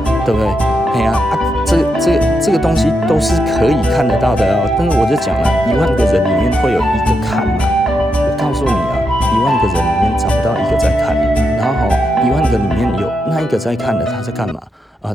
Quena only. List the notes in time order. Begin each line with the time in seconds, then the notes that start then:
0.05 E5
0.19 G5
0.45 A5
0.59 G5
1.13 D6
1.18 B5
1.54 B5
1.67 D5
1.94 E5
2.48 G5
2.53 F#5
2.76 E5
3.03 F#5
3.17 E5
3.83 B4
4.11 D5
4.37 E5 F#5
4.64 G5
4.90 A5
4.94 G5
5.17 E5
5.44 F#5
5.48 E5
5.72 B4 D5
5.98 D5 D#5
6.25 E5
6.52 F#5
6.79 B5
6.83 A5
7.06 A5
7.33 F#5
7.60 G5
7.87 D5
8.68 F#5
8.73 E5
9.09 B5
9.48 A5
9.75 G5
10.29 D5
10.55 F#5
10.59 E5
11.63 F#5
11.90 G5